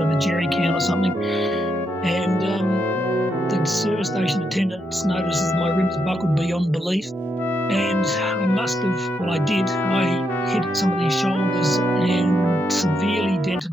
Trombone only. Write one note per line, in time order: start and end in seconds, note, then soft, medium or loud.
0.00 0.41 G#3 medium
0.42 0.78 C#4 medium
0.79 1.16 B3 medium
1.15 1.86 G#3 medium
1.86 2.57 F#3 medium
2.59 2.96 A3 medium
2.95 3.32 F#3 medium
3.31 4.03 E3 medium
4.03 4.50 D#3 medium
4.77 5.48 E3 medium
5.53 5.89 G3 medium
5.90 6.27 F#3 medium
6.28 6.64 E3 medium
6.66 7.02 D3 medium
11.35 12.04 F#3 medium
12.08 12.80 B3 medium
12.81 13.53 A#3 medium
13.55 13.60 B3 medium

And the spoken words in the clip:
of a jerry can or something, and um, the service station attendant notices my rims buckled beyond belief. And I must have, well, I did. I hit some of these shoulders and severely dented